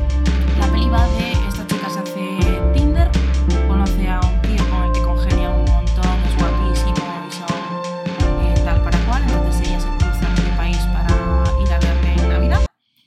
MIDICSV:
0, 0, Header, 1, 6, 480
1, 0, Start_track
1, 0, Tempo, 722892
1, 1606, Time_signature, 4, 2, 24, 8
1, 8408, End_track
2, 0, Start_track
2, 0, Title_t, "Hammered dulcimer"
2, 0, Program_c, 0, 15
2, 0, Note_on_c, 0, 72, 104
2, 0, Note_on_c, 0, 74, 109
2, 405, Note_off_c, 0, 72, 0
2, 408, Note_on_c, 0, 72, 101
2, 651, Note_on_c, 0, 69, 92
2, 894, Note_on_c, 0, 70, 87
2, 934, Note_off_c, 0, 69, 0
2, 1133, Note_off_c, 0, 72, 0
2, 1136, Note_on_c, 0, 72, 87
2, 1324, Note_off_c, 0, 74, 0
2, 1613, Note_on_c, 0, 74, 91
2, 2772, Note_off_c, 0, 70, 0
2, 2811, Note_on_c, 0, 76, 101
2, 2888, Note_off_c, 0, 72, 0
2, 3055, Note_on_c, 0, 72, 101
2, 3248, Note_off_c, 0, 74, 0
2, 3529, Note_on_c, 0, 74, 114
2, 4250, Note_off_c, 0, 72, 0
2, 4253, Note_on_c, 0, 72, 98
2, 4336, Note_off_c, 0, 76, 0
2, 4494, Note_on_c, 0, 69, 95
2, 4737, Note_on_c, 0, 70, 84
2, 4777, Note_off_c, 0, 69, 0
2, 4970, Note_off_c, 0, 72, 0
2, 4973, Note_on_c, 0, 72, 96
2, 5164, Note_off_c, 0, 74, 0
2, 5458, Note_on_c, 0, 74, 95
2, 6615, Note_off_c, 0, 70, 0
2, 6651, Note_on_c, 0, 77, 108
2, 6725, Note_off_c, 0, 72, 0
2, 7093, Note_off_c, 0, 74, 0
2, 7373, Note_on_c, 0, 72, 102
2, 8089, Note_on_c, 0, 74, 96
2, 8125, Note_off_c, 0, 77, 0
2, 8332, Note_off_c, 0, 72, 0
2, 8335, Note_on_c, 0, 72, 90
2, 8399, Note_off_c, 0, 72, 0
2, 8408, Note_off_c, 0, 74, 0
2, 8408, End_track
3, 0, Start_track
3, 0, Title_t, "Upright piano"
3, 0, Program_c, 1, 0
3, 381, Note_on_c, 1, 53, 72
3, 394, Note_on_c, 1, 60, 67
3, 411, Note_on_c, 1, 64, 66
3, 428, Note_on_c, 1, 72, 82
3, 1568, Note_off_c, 1, 53, 0
3, 1574, Note_off_c, 1, 60, 0
3, 1583, Note_off_c, 1, 64, 0
3, 1583, Note_on_c, 1, 53, 83
3, 1591, Note_off_c, 1, 72, 0
3, 1601, Note_on_c, 1, 60, 75
3, 1616, Note_on_c, 1, 64, 77
3, 1633, Note_on_c, 1, 69, 94
3, 2289, Note_off_c, 1, 53, 0
3, 2298, Note_off_c, 1, 60, 0
3, 2305, Note_off_c, 1, 64, 0
3, 2309, Note_on_c, 1, 53, 83
3, 2314, Note_off_c, 1, 69, 0
3, 2325, Note_on_c, 1, 60, 72
3, 2340, Note_on_c, 1, 64, 76
3, 2354, Note_on_c, 1, 69, 85
3, 3492, Note_off_c, 1, 53, 0
3, 3500, Note_off_c, 1, 60, 0
3, 3507, Note_off_c, 1, 64, 0
3, 3514, Note_off_c, 1, 69, 0
3, 3515, Note_on_c, 1, 50, 78
3, 3525, Note_on_c, 1, 60, 70
3, 3531, Note_on_c, 1, 65, 74
3, 3540, Note_on_c, 1, 74, 81
3, 3752, Note_off_c, 1, 50, 0
3, 3756, Note_off_c, 1, 60, 0
3, 3760, Note_off_c, 1, 65, 0
3, 3764, Note_off_c, 1, 74, 0
3, 4224, Note_on_c, 1, 50, 70
3, 4240, Note_on_c, 1, 60, 65
3, 4256, Note_on_c, 1, 65, 65
3, 4272, Note_on_c, 1, 74, 77
3, 5409, Note_off_c, 1, 50, 0
3, 5417, Note_off_c, 1, 60, 0
3, 5425, Note_off_c, 1, 65, 0
3, 5430, Note_on_c, 1, 50, 83
3, 5433, Note_off_c, 1, 74, 0
3, 5444, Note_on_c, 1, 60, 79
3, 5459, Note_on_c, 1, 65, 79
3, 5476, Note_on_c, 1, 74, 89
3, 6132, Note_off_c, 1, 50, 0
3, 6139, Note_off_c, 1, 60, 0
3, 6147, Note_off_c, 1, 65, 0
3, 6147, Note_on_c, 1, 50, 86
3, 6155, Note_off_c, 1, 74, 0
3, 6160, Note_on_c, 1, 60, 74
3, 6176, Note_on_c, 1, 65, 77
3, 6193, Note_on_c, 1, 74, 94
3, 7331, Note_off_c, 1, 50, 0
3, 7337, Note_off_c, 1, 60, 0
3, 7345, Note_off_c, 1, 65, 0
3, 7354, Note_off_c, 1, 74, 0
3, 7356, Note_on_c, 1, 53, 80
3, 7367, Note_on_c, 1, 60, 73
3, 7375, Note_on_c, 1, 64, 74
3, 7381, Note_on_c, 1, 69, 87
3, 7592, Note_off_c, 1, 53, 0
3, 7597, Note_off_c, 1, 60, 0
3, 7602, Note_off_c, 1, 64, 0
3, 7605, Note_off_c, 1, 69, 0
3, 8068, Note_on_c, 1, 53, 74
3, 8083, Note_on_c, 1, 60, 70
3, 8100, Note_on_c, 1, 64, 72
3, 8116, Note_on_c, 1, 69, 85
3, 8408, Note_off_c, 1, 53, 0
3, 8408, Note_off_c, 1, 60, 0
3, 8408, Note_off_c, 1, 64, 0
3, 8408, Note_off_c, 1, 69, 0
3, 8408, End_track
4, 0, Start_track
4, 0, Title_t, "String section"
4, 0, Program_c, 2, 48
4, 0, Note_on_c, 2, 53, 77
4, 0, Note_on_c, 2, 62, 82
4, 3520, Note_off_c, 2, 53, 0
4, 3527, Note_on_c, 2, 53, 78
4, 3527, Note_on_c, 2, 81, 84
4, 3539, Note_off_c, 2, 62, 0
4, 8408, Note_off_c, 2, 53, 0
4, 8408, Note_off_c, 2, 81, 0
4, 8408, End_track
5, 0, Start_track
5, 0, Title_t, "Sub bass"
5, 0, Program_c, 3, 38
5, 0, Note_on_c, 3, 36, 83
5, 754, Note_off_c, 3, 36, 0
5, 1606, Note_on_c, 3, 29, 92
5, 1723, Note_off_c, 3, 29, 0
5, 1740, Note_on_c, 3, 36, 87
5, 2546, Note_off_c, 3, 36, 0
5, 2566, Note_on_c, 3, 29, 94
5, 2780, Note_off_c, 3, 29, 0
5, 2807, Note_on_c, 3, 33, 88
5, 3506, Note_off_c, 3, 33, 0
5, 3524, Note_on_c, 3, 26, 94
5, 3643, Note_off_c, 3, 26, 0
5, 3667, Note_on_c, 3, 33, 86
5, 4597, Note_off_c, 3, 33, 0
5, 5446, Note_on_c, 3, 26, 98
5, 5564, Note_off_c, 3, 26, 0
5, 5584, Note_on_c, 3, 33, 84
5, 6387, Note_off_c, 3, 33, 0
5, 6409, Note_on_c, 3, 26, 96
5, 6622, Note_off_c, 3, 26, 0
5, 6644, Note_on_c, 3, 31, 82
5, 7345, Note_off_c, 3, 31, 0
5, 7366, Note_on_c, 3, 29, 91
5, 7484, Note_off_c, 3, 29, 0
5, 7502, Note_on_c, 3, 36, 87
5, 8408, Note_off_c, 3, 36, 0
5, 8408, End_track
6, 0, Start_track
6, 0, Title_t, "Drums"
6, 66, Note_on_c, 9, 42, 41
6, 132, Note_off_c, 9, 42, 0
6, 170, Note_on_c, 9, 42, 85
6, 181, Note_on_c, 9, 38, 108
6, 237, Note_off_c, 9, 42, 0
6, 247, Note_off_c, 9, 38, 0
6, 318, Note_on_c, 9, 38, 40
6, 384, Note_off_c, 9, 38, 0
6, 412, Note_on_c, 9, 42, 64
6, 479, Note_off_c, 9, 42, 0
6, 648, Note_on_c, 9, 36, 104
6, 650, Note_on_c, 9, 46, 78
6, 715, Note_off_c, 9, 36, 0
6, 716, Note_off_c, 9, 46, 0
6, 795, Note_on_c, 9, 38, 58
6, 861, Note_off_c, 9, 38, 0
6, 888, Note_on_c, 9, 36, 97
6, 891, Note_on_c, 9, 42, 69
6, 955, Note_off_c, 9, 36, 0
6, 958, Note_off_c, 9, 42, 0
6, 1025, Note_on_c, 9, 42, 43
6, 1092, Note_off_c, 9, 42, 0
6, 1124, Note_on_c, 9, 42, 92
6, 1135, Note_on_c, 9, 38, 123
6, 1191, Note_off_c, 9, 42, 0
6, 1201, Note_off_c, 9, 38, 0
6, 1366, Note_on_c, 9, 42, 65
6, 1433, Note_off_c, 9, 42, 0
6, 1604, Note_on_c, 9, 42, 83
6, 1606, Note_on_c, 9, 36, 102
6, 1670, Note_off_c, 9, 42, 0
6, 1673, Note_off_c, 9, 36, 0
6, 1846, Note_on_c, 9, 36, 101
6, 1846, Note_on_c, 9, 42, 69
6, 1913, Note_off_c, 9, 36, 0
6, 1913, Note_off_c, 9, 42, 0
6, 1981, Note_on_c, 9, 36, 98
6, 2047, Note_off_c, 9, 36, 0
6, 2083, Note_on_c, 9, 42, 93
6, 2093, Note_on_c, 9, 38, 119
6, 2149, Note_off_c, 9, 42, 0
6, 2160, Note_off_c, 9, 38, 0
6, 2218, Note_on_c, 9, 42, 43
6, 2284, Note_off_c, 9, 42, 0
6, 2325, Note_on_c, 9, 42, 66
6, 2392, Note_off_c, 9, 42, 0
6, 2564, Note_on_c, 9, 42, 81
6, 2630, Note_off_c, 9, 42, 0
6, 2804, Note_on_c, 9, 42, 68
6, 2805, Note_on_c, 9, 36, 97
6, 2870, Note_off_c, 9, 42, 0
6, 2871, Note_off_c, 9, 36, 0
6, 2948, Note_on_c, 9, 38, 58
6, 3014, Note_off_c, 9, 38, 0
6, 3041, Note_on_c, 9, 42, 93
6, 3051, Note_on_c, 9, 38, 116
6, 3107, Note_off_c, 9, 42, 0
6, 3118, Note_off_c, 9, 38, 0
6, 3283, Note_on_c, 9, 42, 69
6, 3350, Note_off_c, 9, 42, 0
6, 3522, Note_on_c, 9, 42, 88
6, 3525, Note_on_c, 9, 36, 104
6, 3588, Note_off_c, 9, 42, 0
6, 3591, Note_off_c, 9, 36, 0
6, 3763, Note_on_c, 9, 42, 67
6, 3765, Note_on_c, 9, 36, 97
6, 3830, Note_off_c, 9, 42, 0
6, 3832, Note_off_c, 9, 36, 0
6, 3897, Note_on_c, 9, 42, 44
6, 3964, Note_off_c, 9, 42, 0
6, 4002, Note_on_c, 9, 42, 89
6, 4013, Note_on_c, 9, 38, 112
6, 4069, Note_off_c, 9, 42, 0
6, 4079, Note_off_c, 9, 38, 0
6, 4150, Note_on_c, 9, 38, 42
6, 4216, Note_off_c, 9, 38, 0
6, 4242, Note_on_c, 9, 42, 78
6, 4252, Note_on_c, 9, 38, 102
6, 4308, Note_off_c, 9, 42, 0
6, 4319, Note_off_c, 9, 38, 0
6, 4487, Note_on_c, 9, 42, 58
6, 4554, Note_off_c, 9, 42, 0
6, 4619, Note_on_c, 9, 42, 76
6, 4629, Note_on_c, 9, 38, 110
6, 4685, Note_off_c, 9, 42, 0
6, 4696, Note_off_c, 9, 38, 0
6, 4860, Note_on_c, 9, 42, 66
6, 4927, Note_off_c, 9, 42, 0
6, 4965, Note_on_c, 9, 42, 82
6, 4976, Note_on_c, 9, 38, 109
6, 5032, Note_off_c, 9, 42, 0
6, 5042, Note_off_c, 9, 38, 0
6, 5207, Note_on_c, 9, 42, 62
6, 5273, Note_off_c, 9, 42, 0
6, 5352, Note_on_c, 9, 38, 38
6, 5419, Note_off_c, 9, 38, 0
6, 5444, Note_on_c, 9, 42, 85
6, 5445, Note_on_c, 9, 36, 98
6, 5511, Note_off_c, 9, 42, 0
6, 5512, Note_off_c, 9, 36, 0
6, 5685, Note_on_c, 9, 42, 70
6, 5686, Note_on_c, 9, 36, 98
6, 5751, Note_off_c, 9, 42, 0
6, 5753, Note_off_c, 9, 36, 0
6, 5819, Note_on_c, 9, 36, 96
6, 5886, Note_off_c, 9, 36, 0
6, 5925, Note_on_c, 9, 42, 89
6, 5935, Note_on_c, 9, 38, 121
6, 5991, Note_off_c, 9, 42, 0
6, 6002, Note_off_c, 9, 38, 0
6, 6059, Note_on_c, 9, 42, 46
6, 6125, Note_off_c, 9, 42, 0
6, 6164, Note_on_c, 9, 42, 65
6, 6231, Note_off_c, 9, 42, 0
6, 6404, Note_on_c, 9, 42, 82
6, 6470, Note_off_c, 9, 42, 0
6, 6640, Note_on_c, 9, 42, 71
6, 6644, Note_on_c, 9, 36, 99
6, 6706, Note_off_c, 9, 42, 0
6, 6710, Note_off_c, 9, 36, 0
6, 6788, Note_on_c, 9, 38, 59
6, 6854, Note_off_c, 9, 38, 0
6, 6881, Note_on_c, 9, 42, 92
6, 6892, Note_on_c, 9, 38, 118
6, 6948, Note_off_c, 9, 42, 0
6, 6958, Note_off_c, 9, 38, 0
6, 7126, Note_on_c, 9, 42, 69
6, 7192, Note_off_c, 9, 42, 0
6, 7362, Note_on_c, 9, 42, 91
6, 7364, Note_on_c, 9, 36, 109
6, 7428, Note_off_c, 9, 42, 0
6, 7431, Note_off_c, 9, 36, 0
6, 7606, Note_on_c, 9, 36, 95
6, 7606, Note_on_c, 9, 42, 67
6, 7672, Note_off_c, 9, 36, 0
6, 7672, Note_off_c, 9, 42, 0
6, 7742, Note_on_c, 9, 42, 43
6, 7808, Note_off_c, 9, 42, 0
6, 7844, Note_on_c, 9, 42, 90
6, 7855, Note_on_c, 9, 38, 116
6, 7911, Note_off_c, 9, 42, 0
6, 7922, Note_off_c, 9, 38, 0
6, 7988, Note_on_c, 9, 38, 43
6, 8054, Note_off_c, 9, 38, 0
6, 8087, Note_on_c, 9, 42, 69
6, 8153, Note_off_c, 9, 42, 0
6, 8327, Note_on_c, 9, 36, 108
6, 8329, Note_on_c, 9, 46, 83
6, 8393, Note_off_c, 9, 36, 0
6, 8395, Note_off_c, 9, 46, 0
6, 8408, End_track
0, 0, End_of_file